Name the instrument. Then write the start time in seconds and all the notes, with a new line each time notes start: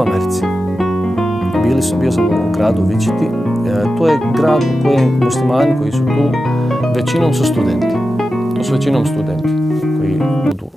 hollow-body jazz guitar
0.06 F#2 F#3 A#3 C#4 F#4
0.42 F#2 G#4
0.68 C#4
0.79 F#2 F#4
1.04 A#3
1.16 G#2 F4
1.41 F#2
1.53 F2 F3 G#3 D#4
1.92 F2
2.18 F4
2.29 F2 F3 A3 D#4
2.57 A3
2.69 F#2
2.94 A2
3.06 A#2 F3 G#3 C#4 G#4
3.33 C#4
3.45 A#2
3.83 A#2 G#4
4.09 A#4
4.21 A#2 G#4
4.34 F#4
4.47 C#4 F4
4.58 C3 E3 A#3 E4
4.85 G4
4.96 C3 A4
5.22 F#4
5.33 C3 G4
5.60 E4
5.70 D3
5.93 C3
6.07 B2 D#3 G#3 G#4
6.34 A#4
6.45 B2 B4
6.71 C#5
6.80 B2 D#5
7.08 B4
7.19 B2 G#4
7.43 D#4
7.55 A#2 F#3 G#3 D4
7.81 E4
7.94 A#2 F#4
8.19 G#4
8.31 A#2 F#4
8.56 G#3
8.68 C#3
8.94 D3
9.05 D#3 D#4
9.44 D#3
9.70 F#4
9.82 D#3
10.20 C#3 C4
10.44 D#3 D4